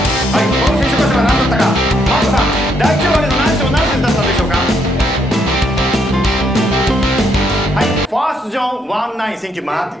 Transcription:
0.05 picked electric bass C2, distorted electric guitar C3 G3 C4, kick, crash
0.21 picked electric bass C2, distorted electric guitar C3 G3
0.35 picked electric bass A2, distorted electric guitar C3 G3, lead electric guitar C4 C5, snare, crash
0.51 picked electric bass C2, distorted electric guitar C3 G3 C4
0.59 lead electric guitar E3 E4
0.67 picked electric bass C2, distorted electric guitar C3 G3, kick, crash
0.82 picked electric bass C2, distorted electric guitar C3 G3 C4, kick
0.97 picked electric bass C2, distorted electric guitar C3 G3, lead electric guitar E3 E4, snare, crash
1.10 picked electric bass C2, distorted electric guitar C3 G3, lead electric guitar D4 D5
1.27 picked electric bass C2, distorted electric guitar C3 G3 C4, lead electric guitar E3 E4, kick, crash
1.44 picked electric bass C2, distorted electric guitar C3 G3
1.59 picked electric bass A2, distorted electric guitar C3 G3, lead electric guitar E3 E4, snare, crash
1.75 picked electric bass C2, distorted electric guitar C3 G3 C4, lead electric guitar G3 G4
1.91 picked electric bass C2, distorted electric guitar C3 G3, kick, crash
2.06 picked electric bass C2, distorted electric guitar C3 G3 C4, kick
2.22 picked electric bass C2, distorted electric guitar C3 G3, snare, crash
2.37 picked electric bass G1, distorted electric guitar G2 D3 G3, kick
2.53 picked electric bass G1, distorted electric guitar G2 D3 G3, crash
2.69 picked electric bass G1, distorted electric guitar G2 D3
2.84 picked electric bass F2, distorted electric guitar G2 D3, snare, crash
3.00 picked electric bass G1, distorted electric guitar G2 D3 G3
3.15 picked electric bass G1, distorted electric guitar G2 D3, kick, crash
3.31 picked electric bass G1, distorted electric guitar G2 D3 G3, kick
3.46 picked electric bass G1, distorted electric guitar G2 D3, snare, crash
3.62 picked electric bass E1, distorted electric guitar G2 D3
3.77 picked electric bass F1, distorted electric guitar F2 C3 F3, kick, crash
3.92 picked electric bass F1, distorted electric guitar F2 C3
4.08 picked electric bass D2, distorted electric guitar F2 C3, snare, crash
4.23 picked electric bass F1, distorted electric guitar F2 C3 F3
4.38 picked electric bass F1, distorted electric guitar F2 C3, kick, crash
4.54 picked electric bass F1, distorted electric guitar F2 C3 F3, kick
4.68 picked electric bass F1, distorted electric guitar F2 C3, snare, crash
4.85 picked electric bass F1, distorted electric guitar F2 C3
4.99 picked electric bass C2, distorted electric guitar C3 G3 C4, kick, crash
5.15 picked electric bass C2, distorted electric guitar C3 G3
5.31 picked electric bass A2, distorted electric guitar C3 G3, lead electric guitar E3 E4, snare, crash
5.46 picked electric bass C2, distorted electric guitar C3 G3 C4
5.54 lead electric guitar G3 G4
5.61 picked electric bass C2, distorted electric guitar C3 G3, kick, crash
5.77 picked electric bass C2, distorted electric guitar C3 G3 C4, kick
5.92 picked electric bass C2, distorted electric guitar C3 G3, lead electric guitar G3 G4, snare, crash
6.07 picked electric bass C2, distorted electric guitar C3 G3
6.13 lead electric guitar F3 F4
6.24 picked electric bass C2, distorted electric guitar C3 G3 C4, lead electric guitar G3 G4, kick, crash
6.39 picked electric bass C2, distorted electric guitar C3 G3
6.55 picked electric bass A2, distorted electric guitar C3 G3, lead electric guitar G3, snare, crash
6.59 lead electric guitar G4
6.70 picked electric bass C2, distorted electric guitar C3 G3 C4
6.87 picked electric bass C2, distorted electric guitar C3 G3, lead electric guitar C4 C5, kick, crash
7.03 picked electric bass C2, distorted electric guitar C3 G3 C4, kick
7.18 picked electric bass F#1, distorted electric guitar C3 G3, snare, crash
7.34 picked electric bass G1, distorted electric guitar G2 D3 G3, kick
7.49 picked electric bass G1, distorted electric guitar G2 D3 G3, crash
7.65 picked electric bass G1, distorted electric guitar G2 D3
7.81 picked electric bass F2, distorted electric guitar G2 D3, lead electric guitar D5, snare, crash
7.85 lead electric guitar D4
7.96 picked electric bass G1, distorted electric guitar G2 D3 G3

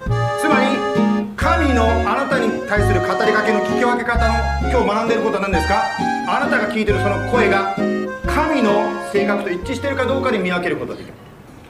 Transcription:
0.06 upright bass A#1, accordion G#4
0.10 accordion D5
0.51 steel-string acoustic guitar G#3 A#3 D4 F4, hollow-body jazz guitar A#4
0.74 hollow-body jazz guitar G#4
0.95 steel-string acoustic guitar G#3 A#3 D4 F4, hollow-body jazz guitar A#4
1.41 upright bass D#2, accordion C#5
1.46 accordion F#5
1.67 accordion F#5
1.87 steel-string acoustic guitar A#3 C#4 D#4 F#4, accordion F5
2.13 accordion D#5
2.31 steel-string acoustic guitar A#3 C#4 D#4 F#4, accordion C5
2.62 accordion C#5
2.77 upright bass G#1, accordion F#4 D#5
3.23 steel-string acoustic guitar A#3 C#4 F#4 G#4, hollow-body jazz guitar C5
3.47 hollow-body jazz guitar A#4
3.69 steel-string acoustic guitar A#3 C#4 F#4 G#4, hollow-body jazz guitar G#4
4.15 upright bass C#2, accordion F5
4.20 accordion G#5
4.41 accordion G#5
4.61 steel-string acoustic guitar C4 C#4 F4 G#4, accordion F#5
4.90 accordion F5
5.06 steel-string acoustic guitar C4 C#4 F4 G#4, accordion C#5
5.52 upright bass D#2, accordion G5 A#5
5.80 accordion A#5
5.98 steel-string acoustic guitar A#3 C#4 D#4 G4, accordion G#5
6.23 accordion G5
6.43 steel-string acoustic guitar A#3 C#4 D#4 G4, accordion D#5
6.88 upright bass G#1, accordion C5 F#5
7.12 accordion F#5
7.33 steel-string acoustic guitar G#3 C4 D#4 F#4, accordion F5
7.77 steel-string acoustic guitar G#3 C4 D#4 F#4, accordion D#5
8.05 accordion C5
8.24 upright bass C#2, accordion F4 C#5
8.68 steel-string acoustic guitar G#3 C4 C#4 F4, hollow-body jazz guitar A#4
9.15 steel-string acoustic guitar G#3 C4 C#4 F4, hollow-body jazz guitar C#5
9.42 accordion C5
9.62 upright bass F#2, accordion A#4
10.08 steel-string acoustic guitar A#3 C#4 D#4 F#4
10.37 accordion C#5

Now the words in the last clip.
つまり神のあなたに対する語りかけの聞き分け方の今日学んでいることは何ですか？あなたが聞いてるその声が神の性格と一致しているかどうかで見分けることができる。